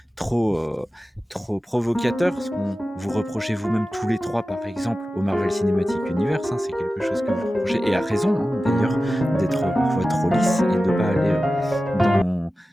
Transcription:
1.95 A#3
2.08 C4
2.23 C#4
2.37 C4
2.52 D#4
2.80 C#4
3.09 C4
3.37 D#4
3.64 F4
3.92 F#4
4.21 F4
4.48 D#4
4.76 C#4
5.32 G#3 F4
5.46 G4
5.60 G#4
5.74 G4
5.88 A#3 A#4
6.03 C4
6.16 C#4 G#4
6.29 D#4
6.44 F4 G4
6.72 G4 A#4
7.00 E4 C5
7.14 C4
7.28 A#3 C#5
7.42 G#3
7.55 G3 C5
7.69 A#3
7.83 C4 A#4
7.97 E4
8.11 F4 G#4
8.24 D#4
8.38 C#4
8.52 C4
8.65 A#2 C#4 A#4
8.80 C3
8.93 C#3
9.08 C3
9.21 D#3 C4 C5
9.35 C#5
9.49 C#3 D#5
9.62 F5
9.76 C3 A#3 F#5
10.04 D#3 G#5
10.31 F3 A3 F5
10.46 C#5
10.59 F#3 A#3 C5
10.74 A#4
10.88 F3 C4 A4
11.02 A#4
11.16 D#3 C5
11.29 D#5
11.43 C#3 C#4 F5
11.58 D#5
11.72 C#5
11.87 C5
12.00 G#2 F4 F5
12.14 G4

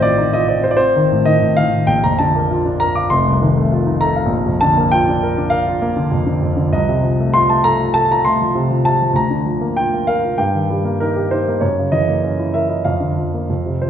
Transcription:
Already playing: A1 A2 D#3 C4 C5 D#5 F5
0.02 F4 D5
0.18 D#4
0.33 F4 D#5
0.48 C4 D5
0.64 F4 C5
0.71 D5
0.77 C4 C5
0.96 D#3
1.12 A2
1.26 D#3 D#5
1.41 A2
1.57 D#3 F5
1.72 A2
1.87 A#1 G5
2.04 F2 A#5
2.19 D3 A5
2.35 A#3
2.51 F4
2.66 D4
2.80 A#4 A#5
2.95 F5 D6
3.10 F1 C6
3.26 C2
3.41 D#3
3.57 A3
3.72 F4
3.87 D#4
4.01 A4 A#5
4.16 F5
4.26 A#1
4.46 F2
4.61 D3 A5
4.77 A#3
4.92 F4 G5
5.08 D4
5.23 A#4
5.38 D4
5.50 A#4 F5
5.67 F4
5.82 A#3
5.96 D3
6.12 F2
6.26 D3
6.42 F2
6.57 D3
6.73 C2 D#5
6.88 C3
7.03 F3
7.20 A3
7.34 F4 C6
7.49 A3 A5
7.64 A4 A#5
7.80 F4
7.94 A4 A5
8.11 F4 A#5
8.25 A3 C6
8.41 F3
8.55 C3
8.70 F3
8.85 C3 A5
9.02 F3
9.13 D2 A#5
9.30 D3
9.46 F3
9.61 A#3
9.77 F4 G5
9.93 A#3
10.07 A#4 F5
10.24 F4
10.38 G2 G5
10.54 D#3
10.70 G3
10.85 A#3
11.00 D#4 A#4
11.16 G4
11.31 D#4 C5
11.48 A#3
11.61 F#2 C#5
11.78 C#3
11.92 E3 D#5
12.08 A#3
12.23 C#4
12.39 E4
12.54 A#4 E5
12.69 E4 D#5
12.85 F2 F5
13.00 D3
13.17 F3
13.34 A#3
13.50 F2
13.66 C3
13.82 F3 C5

